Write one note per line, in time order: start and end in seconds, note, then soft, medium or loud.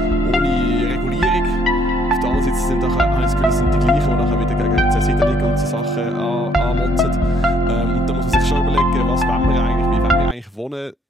0.00 2.96 F3 medium
0.00 2.96 A3 medium
0.00 1.20 D4 medium
0.00 6.51 F4 medium
0.00 0.31 E5 medium
0.11 1.18 D1 loud
0.34 1.18 F5 medium
1.22 2.29 D1 loud
1.22 2.98 C4 medium
1.22 1.64 A5 loud
1.66 2.08 B5 medium
2.11 2.96 A5 medium
2.33 2.79 D1 loud
2.77 2.99 F1 loud
3.00 3.64 G1 loud
3.00 6.52 D3 medium
3.00 6.52 G3 medium
3.00 6.52 B3 medium
3.00 3.42 F5 loud
3.44 3.86 E5 medium
3.66 4.73 G1 loud
3.89 4.73 F5 medium
4.77 5.63 G1 loud
4.77 5.20 G5 loud
5.22 6.07 D5 medium
6.55 7.19 F1 loud
6.55 10.31 F3 medium
6.55 10.31 A3 medium
6.55 10.31 C4 medium
6.55 10.31 F4 medium
6.55 6.97 F5 loud
6.99 7.41 E5 medium
7.22 8.29 F1 loud
7.44 8.29 F5 medium
8.33 9.40 F1 loud
8.33 8.75 A5 loud
8.77 9.19 C6 medium
9.22 10.07 A5 medium
9.44 9.90 F1 loud
9.89 10.10 A1 loud
10.10 10.31 F1 loud
10.10 10.31 F5 loud